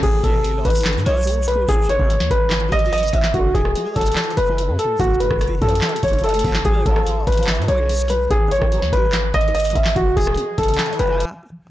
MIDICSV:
0, 0, Header, 1, 4, 480
1, 0, Start_track
1, 0, Tempo, 413793
1, 35, Time_signature, 4, 2, 24, 8
1, 13056, End_track
2, 0, Start_track
2, 0, Title_t, "Grand piano"
2, 0, Program_c, 0, 0
2, 37, Note_on_c, 0, 68, 87
2, 247, Note_off_c, 0, 68, 0
2, 275, Note_on_c, 0, 69, 75
2, 726, Note_off_c, 0, 69, 0
2, 755, Note_on_c, 0, 71, 79
2, 1206, Note_off_c, 0, 71, 0
2, 1232, Note_on_c, 0, 73, 73
2, 1684, Note_off_c, 0, 73, 0
2, 1713, Note_on_c, 0, 71, 76
2, 1924, Note_off_c, 0, 71, 0
2, 1957, Note_on_c, 0, 68, 91
2, 2167, Note_off_c, 0, 68, 0
2, 2197, Note_on_c, 0, 73, 87
2, 2647, Note_off_c, 0, 73, 0
2, 2677, Note_on_c, 0, 71, 91
2, 3127, Note_off_c, 0, 71, 0
2, 3159, Note_on_c, 0, 75, 97
2, 3368, Note_off_c, 0, 75, 0
2, 3394, Note_on_c, 0, 75, 89
2, 3605, Note_off_c, 0, 75, 0
2, 3641, Note_on_c, 0, 76, 79
2, 3849, Note_off_c, 0, 76, 0
2, 3876, Note_on_c, 0, 66, 85
2, 4086, Note_off_c, 0, 66, 0
2, 4110, Note_on_c, 0, 68, 80
2, 4563, Note_off_c, 0, 68, 0
2, 4592, Note_on_c, 0, 69, 79
2, 5044, Note_off_c, 0, 69, 0
2, 5070, Note_on_c, 0, 71, 87
2, 5523, Note_off_c, 0, 71, 0
2, 5554, Note_on_c, 0, 69, 78
2, 5765, Note_off_c, 0, 69, 0
2, 5796, Note_on_c, 0, 66, 94
2, 6006, Note_off_c, 0, 66, 0
2, 6032, Note_on_c, 0, 71, 76
2, 6485, Note_off_c, 0, 71, 0
2, 6517, Note_on_c, 0, 69, 83
2, 6967, Note_off_c, 0, 69, 0
2, 6999, Note_on_c, 0, 73, 72
2, 7208, Note_off_c, 0, 73, 0
2, 7237, Note_on_c, 0, 69, 81
2, 7687, Note_off_c, 0, 69, 0
2, 7717, Note_on_c, 0, 68, 89
2, 7927, Note_off_c, 0, 68, 0
2, 7954, Note_on_c, 0, 69, 76
2, 8406, Note_off_c, 0, 69, 0
2, 8436, Note_on_c, 0, 71, 79
2, 8887, Note_off_c, 0, 71, 0
2, 8912, Note_on_c, 0, 73, 75
2, 9364, Note_off_c, 0, 73, 0
2, 9392, Note_on_c, 0, 71, 73
2, 9604, Note_off_c, 0, 71, 0
2, 9637, Note_on_c, 0, 68, 89
2, 9847, Note_off_c, 0, 68, 0
2, 9877, Note_on_c, 0, 73, 88
2, 10327, Note_off_c, 0, 73, 0
2, 10355, Note_on_c, 0, 71, 91
2, 10806, Note_off_c, 0, 71, 0
2, 10837, Note_on_c, 0, 75, 99
2, 11047, Note_off_c, 0, 75, 0
2, 11073, Note_on_c, 0, 75, 84
2, 11284, Note_off_c, 0, 75, 0
2, 11319, Note_on_c, 0, 76, 79
2, 11528, Note_off_c, 0, 76, 0
2, 11554, Note_on_c, 0, 66, 90
2, 11765, Note_off_c, 0, 66, 0
2, 11790, Note_on_c, 0, 68, 81
2, 12243, Note_off_c, 0, 68, 0
2, 12272, Note_on_c, 0, 69, 82
2, 12724, Note_off_c, 0, 69, 0
2, 12752, Note_on_c, 0, 71, 87
2, 13056, Note_off_c, 0, 71, 0
2, 13056, End_track
3, 0, Start_track
3, 0, Title_t, "808-style bass"
3, 0, Program_c, 1, 38
3, 34, Note_on_c, 1, 32, 113
3, 265, Note_off_c, 1, 32, 0
3, 274, Note_on_c, 1, 32, 104
3, 735, Note_off_c, 1, 32, 0
3, 755, Note_on_c, 1, 32, 108
3, 1116, Note_on_c, 1, 44, 95
3, 1133, Note_off_c, 1, 32, 0
3, 1229, Note_off_c, 1, 44, 0
3, 1235, Note_on_c, 1, 35, 107
3, 1926, Note_off_c, 1, 35, 0
3, 1955, Note_on_c, 1, 32, 111
3, 2300, Note_off_c, 1, 32, 0
3, 2314, Note_on_c, 1, 32, 113
3, 2556, Note_on_c, 1, 39, 102
3, 2573, Note_off_c, 1, 32, 0
3, 2669, Note_off_c, 1, 39, 0
3, 2675, Note_on_c, 1, 32, 100
3, 3136, Note_off_c, 1, 32, 0
3, 3156, Note_on_c, 1, 32, 103
3, 3616, Note_off_c, 1, 32, 0
3, 3635, Note_on_c, 1, 32, 106
3, 3865, Note_off_c, 1, 32, 0
3, 3874, Note_on_c, 1, 30, 111
3, 4105, Note_off_c, 1, 30, 0
3, 4113, Note_on_c, 1, 28, 104
3, 4344, Note_off_c, 1, 28, 0
3, 4595, Note_on_c, 1, 30, 101
3, 4825, Note_off_c, 1, 30, 0
3, 5074, Note_on_c, 1, 30, 106
3, 5435, Note_on_c, 1, 42, 100
3, 5453, Note_off_c, 1, 30, 0
3, 5549, Note_off_c, 1, 42, 0
3, 5795, Note_on_c, 1, 30, 110
3, 6140, Note_off_c, 1, 30, 0
3, 6155, Note_on_c, 1, 30, 101
3, 6501, Note_off_c, 1, 30, 0
3, 6515, Note_on_c, 1, 42, 102
3, 6745, Note_off_c, 1, 42, 0
3, 6996, Note_on_c, 1, 30, 103
3, 7456, Note_off_c, 1, 30, 0
3, 7475, Note_on_c, 1, 30, 104
3, 7705, Note_off_c, 1, 30, 0
3, 7714, Note_on_c, 1, 32, 112
3, 7945, Note_off_c, 1, 32, 0
3, 7954, Note_on_c, 1, 32, 103
3, 8415, Note_off_c, 1, 32, 0
3, 8435, Note_on_c, 1, 32, 109
3, 8796, Note_on_c, 1, 44, 101
3, 8813, Note_off_c, 1, 32, 0
3, 8907, Note_off_c, 1, 44, 0
3, 8914, Note_on_c, 1, 35, 104
3, 9605, Note_off_c, 1, 35, 0
3, 9634, Note_on_c, 1, 32, 113
3, 9980, Note_off_c, 1, 32, 0
3, 9995, Note_on_c, 1, 32, 113
3, 10235, Note_on_c, 1, 39, 95
3, 10252, Note_off_c, 1, 32, 0
3, 10349, Note_off_c, 1, 39, 0
3, 10355, Note_on_c, 1, 32, 102
3, 10815, Note_off_c, 1, 32, 0
3, 10835, Note_on_c, 1, 32, 104
3, 11296, Note_off_c, 1, 32, 0
3, 11314, Note_on_c, 1, 32, 104
3, 11545, Note_off_c, 1, 32, 0
3, 11554, Note_on_c, 1, 30, 113
3, 11785, Note_off_c, 1, 30, 0
3, 11793, Note_on_c, 1, 28, 107
3, 12024, Note_off_c, 1, 28, 0
3, 12274, Note_on_c, 1, 30, 104
3, 12505, Note_off_c, 1, 30, 0
3, 12755, Note_on_c, 1, 30, 109
3, 13056, Note_off_c, 1, 30, 0
3, 13056, End_track
4, 0, Start_track
4, 0, Title_t, "Drums"
4, 34, Note_on_c, 9, 36, 122
4, 34, Note_on_c, 9, 49, 95
4, 35, Note_on_c, 9, 42, 73
4, 150, Note_off_c, 9, 36, 0
4, 150, Note_off_c, 9, 49, 0
4, 151, Note_off_c, 9, 42, 0
4, 274, Note_on_c, 9, 36, 92
4, 277, Note_on_c, 9, 42, 70
4, 390, Note_off_c, 9, 36, 0
4, 393, Note_off_c, 9, 42, 0
4, 515, Note_on_c, 9, 42, 84
4, 631, Note_off_c, 9, 42, 0
4, 755, Note_on_c, 9, 36, 89
4, 755, Note_on_c, 9, 42, 73
4, 815, Note_off_c, 9, 42, 0
4, 815, Note_on_c, 9, 42, 69
4, 871, Note_off_c, 9, 36, 0
4, 874, Note_off_c, 9, 42, 0
4, 874, Note_on_c, 9, 42, 71
4, 934, Note_off_c, 9, 42, 0
4, 934, Note_on_c, 9, 42, 72
4, 985, Note_on_c, 9, 39, 89
4, 994, Note_off_c, 9, 42, 0
4, 994, Note_on_c, 9, 38, 115
4, 994, Note_on_c, 9, 42, 72
4, 1074, Note_off_c, 9, 42, 0
4, 1074, Note_on_c, 9, 42, 55
4, 1101, Note_off_c, 9, 39, 0
4, 1110, Note_off_c, 9, 38, 0
4, 1154, Note_off_c, 9, 42, 0
4, 1154, Note_on_c, 9, 42, 43
4, 1231, Note_off_c, 9, 42, 0
4, 1231, Note_on_c, 9, 42, 68
4, 1347, Note_off_c, 9, 42, 0
4, 1476, Note_on_c, 9, 42, 80
4, 1592, Note_off_c, 9, 42, 0
4, 1716, Note_on_c, 9, 42, 69
4, 1832, Note_off_c, 9, 42, 0
4, 1954, Note_on_c, 9, 36, 121
4, 1955, Note_on_c, 9, 42, 74
4, 2070, Note_off_c, 9, 36, 0
4, 2071, Note_off_c, 9, 42, 0
4, 2197, Note_on_c, 9, 42, 71
4, 2313, Note_off_c, 9, 42, 0
4, 2315, Note_on_c, 9, 36, 96
4, 2431, Note_off_c, 9, 36, 0
4, 2436, Note_on_c, 9, 42, 83
4, 2552, Note_off_c, 9, 42, 0
4, 2556, Note_on_c, 9, 38, 72
4, 2672, Note_off_c, 9, 38, 0
4, 2675, Note_on_c, 9, 36, 91
4, 2678, Note_on_c, 9, 42, 85
4, 2791, Note_off_c, 9, 36, 0
4, 2794, Note_off_c, 9, 42, 0
4, 2906, Note_on_c, 9, 39, 90
4, 2912, Note_on_c, 9, 42, 72
4, 2915, Note_on_c, 9, 38, 118
4, 3022, Note_off_c, 9, 39, 0
4, 3028, Note_off_c, 9, 42, 0
4, 3031, Note_off_c, 9, 38, 0
4, 3155, Note_on_c, 9, 42, 69
4, 3156, Note_on_c, 9, 36, 102
4, 3236, Note_off_c, 9, 42, 0
4, 3236, Note_on_c, 9, 42, 53
4, 3272, Note_off_c, 9, 36, 0
4, 3315, Note_off_c, 9, 42, 0
4, 3315, Note_on_c, 9, 42, 41
4, 3394, Note_off_c, 9, 42, 0
4, 3394, Note_on_c, 9, 42, 83
4, 3454, Note_off_c, 9, 42, 0
4, 3454, Note_on_c, 9, 42, 73
4, 3514, Note_off_c, 9, 42, 0
4, 3514, Note_on_c, 9, 42, 61
4, 3574, Note_off_c, 9, 42, 0
4, 3574, Note_on_c, 9, 42, 51
4, 3635, Note_off_c, 9, 42, 0
4, 3635, Note_on_c, 9, 36, 88
4, 3635, Note_on_c, 9, 42, 71
4, 3745, Note_on_c, 9, 39, 75
4, 3751, Note_off_c, 9, 36, 0
4, 3751, Note_off_c, 9, 42, 0
4, 3754, Note_on_c, 9, 38, 96
4, 3861, Note_off_c, 9, 39, 0
4, 3870, Note_off_c, 9, 38, 0
4, 3874, Note_on_c, 9, 36, 117
4, 3874, Note_on_c, 9, 42, 73
4, 3990, Note_off_c, 9, 36, 0
4, 3990, Note_off_c, 9, 42, 0
4, 4114, Note_on_c, 9, 36, 94
4, 4116, Note_on_c, 9, 42, 72
4, 4230, Note_off_c, 9, 36, 0
4, 4232, Note_off_c, 9, 42, 0
4, 4235, Note_on_c, 9, 37, 91
4, 4351, Note_off_c, 9, 37, 0
4, 4355, Note_on_c, 9, 42, 85
4, 4471, Note_off_c, 9, 42, 0
4, 4594, Note_on_c, 9, 36, 90
4, 4594, Note_on_c, 9, 42, 70
4, 4654, Note_off_c, 9, 42, 0
4, 4654, Note_on_c, 9, 42, 70
4, 4710, Note_off_c, 9, 36, 0
4, 4714, Note_off_c, 9, 42, 0
4, 4714, Note_on_c, 9, 42, 71
4, 4774, Note_off_c, 9, 42, 0
4, 4774, Note_on_c, 9, 42, 67
4, 4824, Note_on_c, 9, 39, 91
4, 4834, Note_off_c, 9, 42, 0
4, 4834, Note_on_c, 9, 38, 115
4, 4834, Note_on_c, 9, 42, 72
4, 4914, Note_off_c, 9, 42, 0
4, 4914, Note_on_c, 9, 42, 55
4, 4940, Note_off_c, 9, 39, 0
4, 4950, Note_off_c, 9, 38, 0
4, 4993, Note_off_c, 9, 42, 0
4, 4993, Note_on_c, 9, 42, 41
4, 5071, Note_off_c, 9, 42, 0
4, 5071, Note_on_c, 9, 42, 66
4, 5187, Note_off_c, 9, 42, 0
4, 5316, Note_on_c, 9, 42, 78
4, 5432, Note_off_c, 9, 42, 0
4, 5556, Note_on_c, 9, 42, 70
4, 5672, Note_off_c, 9, 42, 0
4, 5795, Note_on_c, 9, 36, 117
4, 5795, Note_on_c, 9, 42, 70
4, 5911, Note_off_c, 9, 36, 0
4, 5911, Note_off_c, 9, 42, 0
4, 6036, Note_on_c, 9, 42, 74
4, 6152, Note_off_c, 9, 42, 0
4, 6155, Note_on_c, 9, 36, 93
4, 6155, Note_on_c, 9, 37, 92
4, 6271, Note_off_c, 9, 36, 0
4, 6271, Note_off_c, 9, 37, 0
4, 6275, Note_on_c, 9, 37, 69
4, 6275, Note_on_c, 9, 42, 83
4, 6391, Note_off_c, 9, 37, 0
4, 6391, Note_off_c, 9, 42, 0
4, 6514, Note_on_c, 9, 36, 92
4, 6514, Note_on_c, 9, 42, 50
4, 6595, Note_off_c, 9, 42, 0
4, 6595, Note_on_c, 9, 42, 66
4, 6630, Note_off_c, 9, 36, 0
4, 6674, Note_off_c, 9, 42, 0
4, 6674, Note_on_c, 9, 42, 87
4, 6744, Note_on_c, 9, 39, 92
4, 6754, Note_off_c, 9, 42, 0
4, 6754, Note_on_c, 9, 38, 119
4, 6754, Note_on_c, 9, 42, 43
4, 6834, Note_off_c, 9, 42, 0
4, 6834, Note_on_c, 9, 42, 58
4, 6860, Note_off_c, 9, 39, 0
4, 6870, Note_off_c, 9, 38, 0
4, 6914, Note_off_c, 9, 42, 0
4, 6914, Note_on_c, 9, 42, 72
4, 6994, Note_off_c, 9, 42, 0
4, 6994, Note_on_c, 9, 42, 68
4, 6995, Note_on_c, 9, 36, 101
4, 7054, Note_off_c, 9, 42, 0
4, 7054, Note_on_c, 9, 42, 61
4, 7111, Note_off_c, 9, 36, 0
4, 7113, Note_off_c, 9, 42, 0
4, 7113, Note_on_c, 9, 42, 49
4, 7174, Note_off_c, 9, 42, 0
4, 7174, Note_on_c, 9, 42, 40
4, 7234, Note_off_c, 9, 42, 0
4, 7234, Note_on_c, 9, 42, 51
4, 7295, Note_off_c, 9, 42, 0
4, 7295, Note_on_c, 9, 42, 62
4, 7353, Note_off_c, 9, 42, 0
4, 7353, Note_on_c, 9, 42, 75
4, 7414, Note_off_c, 9, 42, 0
4, 7414, Note_on_c, 9, 42, 88
4, 7475, Note_on_c, 9, 36, 92
4, 7475, Note_on_c, 9, 46, 51
4, 7530, Note_off_c, 9, 42, 0
4, 7584, Note_on_c, 9, 39, 77
4, 7591, Note_off_c, 9, 36, 0
4, 7591, Note_off_c, 9, 46, 0
4, 7593, Note_on_c, 9, 38, 98
4, 7700, Note_off_c, 9, 39, 0
4, 7709, Note_off_c, 9, 38, 0
4, 7714, Note_on_c, 9, 36, 117
4, 7715, Note_on_c, 9, 42, 73
4, 7830, Note_off_c, 9, 36, 0
4, 7831, Note_off_c, 9, 42, 0
4, 7954, Note_on_c, 9, 36, 94
4, 7957, Note_on_c, 9, 42, 72
4, 8070, Note_off_c, 9, 36, 0
4, 8073, Note_off_c, 9, 42, 0
4, 8075, Note_on_c, 9, 37, 91
4, 8191, Note_off_c, 9, 37, 0
4, 8195, Note_on_c, 9, 42, 84
4, 8311, Note_off_c, 9, 42, 0
4, 8435, Note_on_c, 9, 36, 92
4, 8435, Note_on_c, 9, 42, 69
4, 8495, Note_off_c, 9, 42, 0
4, 8495, Note_on_c, 9, 42, 73
4, 8551, Note_off_c, 9, 36, 0
4, 8555, Note_off_c, 9, 42, 0
4, 8555, Note_on_c, 9, 42, 69
4, 8614, Note_off_c, 9, 42, 0
4, 8614, Note_on_c, 9, 42, 70
4, 8666, Note_on_c, 9, 39, 90
4, 8675, Note_off_c, 9, 42, 0
4, 8675, Note_on_c, 9, 38, 113
4, 8675, Note_on_c, 9, 42, 72
4, 8755, Note_off_c, 9, 42, 0
4, 8755, Note_on_c, 9, 42, 56
4, 8782, Note_off_c, 9, 39, 0
4, 8791, Note_off_c, 9, 38, 0
4, 8835, Note_off_c, 9, 42, 0
4, 8835, Note_on_c, 9, 42, 42
4, 8912, Note_off_c, 9, 42, 0
4, 8912, Note_on_c, 9, 42, 65
4, 9028, Note_off_c, 9, 42, 0
4, 9157, Note_on_c, 9, 42, 81
4, 9273, Note_off_c, 9, 42, 0
4, 9396, Note_on_c, 9, 42, 69
4, 9512, Note_off_c, 9, 42, 0
4, 9634, Note_on_c, 9, 36, 119
4, 9635, Note_on_c, 9, 42, 75
4, 9750, Note_off_c, 9, 36, 0
4, 9751, Note_off_c, 9, 42, 0
4, 9876, Note_on_c, 9, 42, 72
4, 9992, Note_off_c, 9, 42, 0
4, 9995, Note_on_c, 9, 36, 94
4, 9995, Note_on_c, 9, 37, 95
4, 10111, Note_off_c, 9, 36, 0
4, 10111, Note_off_c, 9, 37, 0
4, 10115, Note_on_c, 9, 42, 83
4, 10231, Note_off_c, 9, 42, 0
4, 10235, Note_on_c, 9, 38, 68
4, 10351, Note_off_c, 9, 38, 0
4, 10355, Note_on_c, 9, 36, 91
4, 10358, Note_on_c, 9, 42, 81
4, 10471, Note_off_c, 9, 36, 0
4, 10474, Note_off_c, 9, 42, 0
4, 10585, Note_on_c, 9, 39, 93
4, 10591, Note_on_c, 9, 42, 72
4, 10594, Note_on_c, 9, 38, 117
4, 10701, Note_off_c, 9, 39, 0
4, 10707, Note_off_c, 9, 42, 0
4, 10710, Note_off_c, 9, 38, 0
4, 10834, Note_on_c, 9, 42, 69
4, 10835, Note_on_c, 9, 36, 101
4, 10914, Note_off_c, 9, 42, 0
4, 10914, Note_on_c, 9, 42, 54
4, 10951, Note_off_c, 9, 36, 0
4, 10993, Note_off_c, 9, 42, 0
4, 10993, Note_on_c, 9, 42, 40
4, 11073, Note_off_c, 9, 42, 0
4, 11073, Note_on_c, 9, 42, 84
4, 11133, Note_off_c, 9, 42, 0
4, 11133, Note_on_c, 9, 42, 70
4, 11194, Note_off_c, 9, 42, 0
4, 11194, Note_on_c, 9, 42, 64
4, 11254, Note_off_c, 9, 42, 0
4, 11254, Note_on_c, 9, 42, 49
4, 11315, Note_off_c, 9, 42, 0
4, 11315, Note_on_c, 9, 36, 90
4, 11315, Note_on_c, 9, 42, 68
4, 11424, Note_on_c, 9, 39, 78
4, 11431, Note_off_c, 9, 36, 0
4, 11431, Note_off_c, 9, 42, 0
4, 11433, Note_on_c, 9, 38, 97
4, 11540, Note_off_c, 9, 39, 0
4, 11549, Note_off_c, 9, 38, 0
4, 11554, Note_on_c, 9, 36, 117
4, 11554, Note_on_c, 9, 42, 74
4, 11670, Note_off_c, 9, 36, 0
4, 11670, Note_off_c, 9, 42, 0
4, 11793, Note_on_c, 9, 36, 92
4, 11795, Note_on_c, 9, 42, 74
4, 11909, Note_off_c, 9, 36, 0
4, 11911, Note_off_c, 9, 42, 0
4, 11914, Note_on_c, 9, 37, 96
4, 12030, Note_off_c, 9, 37, 0
4, 12034, Note_on_c, 9, 42, 80
4, 12150, Note_off_c, 9, 42, 0
4, 12273, Note_on_c, 9, 42, 72
4, 12274, Note_on_c, 9, 36, 88
4, 12334, Note_off_c, 9, 42, 0
4, 12334, Note_on_c, 9, 42, 70
4, 12390, Note_off_c, 9, 36, 0
4, 12394, Note_off_c, 9, 42, 0
4, 12394, Note_on_c, 9, 42, 69
4, 12454, Note_off_c, 9, 42, 0
4, 12454, Note_on_c, 9, 42, 71
4, 12505, Note_on_c, 9, 39, 92
4, 12514, Note_off_c, 9, 42, 0
4, 12514, Note_on_c, 9, 38, 116
4, 12514, Note_on_c, 9, 42, 72
4, 12594, Note_off_c, 9, 42, 0
4, 12594, Note_on_c, 9, 42, 56
4, 12621, Note_off_c, 9, 39, 0
4, 12630, Note_off_c, 9, 38, 0
4, 12675, Note_off_c, 9, 42, 0
4, 12675, Note_on_c, 9, 42, 44
4, 12752, Note_off_c, 9, 42, 0
4, 12752, Note_on_c, 9, 42, 67
4, 12868, Note_off_c, 9, 42, 0
4, 12995, Note_on_c, 9, 42, 81
4, 13056, Note_off_c, 9, 42, 0
4, 13056, End_track
0, 0, End_of_file